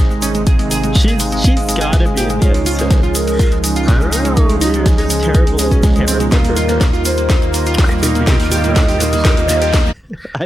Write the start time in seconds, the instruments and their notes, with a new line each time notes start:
Already playing: sub bass G#1, analog synth pad C3 D#3 G#3 D#4, supersaw synth C4 D#4 G#4
0.10 synth arpeggio sound G#3, shaker
0.22 synth arpeggio sound C#4, open hi-hat, tambourine, shaker
0.34 synth arpeggio sound G#3, closed hi-hat, shaker
0.47 supersaw synth C4 D#4 G#4, synth arpeggio sound G#4, analog synth lead F5, kick, closed hi-hat, tambourine, shaker
0.59 synth arpeggio sound G#3, closed hi-hat, shaker
0.71 synth arpeggio sound G#4, open hi-hat, tambourine, shaker
0.84 synth arpeggio sound G#3, supersaw synth C4 D#4 G#4, closed hi-hat, shaker
0.95 synth arpeggio sound G#3, kick, snare, closed hi-hat, tambourine, shaker
1.08 synth arpeggio sound G#4, open hi-hat, shaker
1.19 synth arpeggio sound G#3, open hi-hat, tambourine, shaker
1.32 synth arpeggio sound G#3, closed hi-hat, shaker
1.44 synth arpeggio sound G#4, kick, closed hi-hat, tambourine, shaker
1.57 synth arpeggio sound G#3, closed hi-hat, shaker
1.69 synth arpeggio sound G#3, open hi-hat, tambourine, shaker
1.81 synth arpeggio sound G#4, closed hi-hat, shaker
1.93 synth arpeggio sound G#3, kick, snare, closed hi-hat, tambourine, shaker
2.06 synth arpeggio sound G#3, shaker
2.17 synth arpeggio sound G4, open hi-hat, tambourine, shaker
2.30 synth arpeggio sound G#3, closed hi-hat, shaker
2.42 sub bass C#2, analog synth pad C#3 F3 D#4, supersaw synth F3 G#3 C#4 D#4 G#4, synth arpeggio sound F4, analog synth lead C#5, kick, closed hi-hat, tambourine, shaker
2.54 synth arpeggio sound G#3, closed hi-hat, shaker
2.66 synth arpeggio sound F4, open hi-hat, tambourine, shaker
2.79 supersaw synth F3 G#3 C#4 D#4 G#4, synth arpeggio sound G#3, snare, closed hi-hat, shaker
2.91 synth arpeggio sound G#3, kick, snare, closed hi-hat, tambourine, shaker
3.03 synth arpeggio sound F4, shaker
3.15 synth arpeggio sound G#3, analog synth lead A#4, open hi-hat, tambourine, shaker
3.28 synth arpeggio sound G#3, closed hi-hat, shaker
3.39 synth arpeggio sound F4, kick, closed hi-hat, tambourine, shaker
3.51 synth arpeggio sound G#3, closed hi-hat, shaker
3.64 synth arpeggio sound G#3, open hi-hat, shaker
3.76 synth arpeggio sound F4, closed hi-hat, shaker
3.88 synth arpeggio sound G#3, kick, snare, closed hi-hat, tambourine, shaker
4.01 synth arpeggio sound G#3, shaker
4.12 synth arpeggio sound D#4, open hi-hat, tambourine, shaker
4.25 synth arpeggio sound G#3, closed hi-hat, shaker
4.37 supersaw synth F3 G#3 C#4 D#4 G#4, synth arpeggio sound D#4, analog synth lead G#4, kick, closed hi-hat, tambourine, shaker
4.49 synth arpeggio sound G#3, closed hi-hat, shaker
4.61 synth arpeggio sound D#4, open hi-hat, tambourine, shaker
4.74 supersaw synth F3 G#3 C#4 D#4 G#4, synth arpeggio sound G#3, closed hi-hat, shaker
4.86 synth arpeggio sound G#3, kick, snare, closed hi-hat, tambourine, shaker
4.98 synth arpeggio sound D#4, open hi-hat, shaker
5.10 synth arpeggio sound G#3, open hi-hat, tambourine, shaker
5.23 synth arpeggio sound G#3, closed hi-hat, shaker
5.34 synth arpeggio sound D#4, kick, closed hi-hat, tambourine, shaker
5.47 synth arpeggio sound G#3, closed hi-hat, shaker
5.58 synth arpeggio sound G#3, open hi-hat, tambourine, shaker
5.71 synth arpeggio sound C#4, kick, closed hi-hat, shaker
5.83 synth arpeggio sound G#3, kick, snare, closed hi-hat, tambourine, shaker
5.96 synth arpeggio sound G#3, closed hi-hat, shaker
6.08 synth arpeggio sound C4, open hi-hat, tambourine, shaker
6.20 synth arpeggio sound G#3, closed hi-hat, shaker
6.31 sub bass D#2, analog synth pad D#3 A#3 F4, supersaw synth G3 A#3 D#4 F4 A#4, synth arpeggio sound F4, analog synth lead A#4, kick, snare, closed hi-hat, tambourine, riser, shaker
6.44 synth arpeggio sound A#3, closed hi-hat, shaker
6.56 synth arpeggio sound F4, open hi-hat, tambourine, shaker
6.69 supersaw synth G3 A#3 D#4 F4 A#4, synth arpeggio sound A#3, snare, closed hi-hat, shaker
6.81 synth arpeggio sound A#3, kick, snare, closed hi-hat, tambourine, shaker
6.93 synth arpeggio sound F4, shaker
7.05 synth arpeggio sound A#3, analog synth lead C5, open hi-hat, tambourine, shaker
7.17 synth arpeggio sound A#3, closed hi-hat, shaker
7.30 synth arpeggio sound F4, kick, snare, closed hi-hat, tambourine, shaker
7.42 synth arpeggio sound A#3, closed hi-hat, shaker
7.54 synth arpeggio sound A#3, open hi-hat, tambourine, shaker
7.66 synth arpeggio sound F4, closed hi-hat, shaker
7.78 synth arpeggio sound A#3, kick, snare, closed hi-hat, tambourine, shaker
7.91 synth arpeggio sound A#3, shaker
8.03 synth arpeggio sound D#4, open hi-hat, tambourine, shaker
8.15 synth arpeggio sound A#3, closed hi-hat, shaker
8.27 supersaw synth G3 A#3 D#4 F4 A#4, synth arpeggio sound G4, analog synth lead D#5, kick, snare, closed hi-hat, tambourine, shaker
8.40 synth arpeggio sound A#3, closed hi-hat, shaker
8.51 synth arpeggio sound G4, open hi-hat, tambourine, shaker
8.64 supersaw synth G3 A#3 D#4 F4 A#4, synth arpeggio sound A#3, closed hi-hat, shaker
8.76 synth arpeggio sound A#3, kick, snare, closed hi-hat, tambourine, shaker
8.88 synth arpeggio sound G4, open hi-hat, shaker
9.00 synth arpeggio sound A#3, open hi-hat, tambourine, shaker
9.13 synth arpeggio sound A#3, closed hi-hat, shaker
9.25 synth arpeggio sound G4, kick, snare, closed hi-hat, tambourine, shaker
9.37 synth arpeggio sound A#3, closed hi-hat, shaker
9.49 synth arpeggio sound A#3, open hi-hat, tambourine, shaker
9.62 synth arpeggio sound G4, closed hi-hat, shaker
9.73 synth arpeggio sound A#3, kick, snare, closed hi-hat, tambourine, shaker
9.86 synth arpeggio sound A#3, shaker